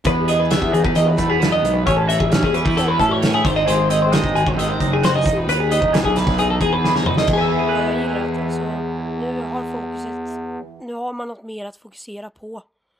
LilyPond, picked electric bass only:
\new Staff \with { instrumentName = "Picked electric bass" } { \clef bass \time 4/4 \key e \major \tempo 4 = 133 e,4~ e,16 e,16 e,16 e,16 e,8 e,4 b,,8 | a,,8. a,,8 e,8 e,8. a,4 gis,,8 | gis,,4~ gis,,16 gis,,16 gis,,16 gis,,16 gis,,8 fis,,4 e,,8 | dis,8. e,,8 b,,8 b,,8. e,4 e,,8 |
e,1~ | e,1 | }